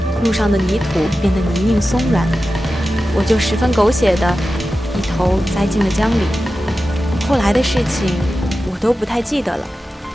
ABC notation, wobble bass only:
X:1
M:4/4
L:1/16
Q:"Swing 16ths" 1/4=138
K:Am
V:1 name="Wobble bass" clef=bass
D,,3 C,,4- C,, C,,4- C,, C,,3 | A,,,8 D,,8- | D,,3 C,,6- C,, z4 A,,,2 | A,,,8 D,,8- |
D,,3 C,,4- C,, C,,4- C,, C,,3 |]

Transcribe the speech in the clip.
路上的泥土变得泥泞松软，我就十分狗血的。一头栽进了江里，后来的事情我都不太记得了。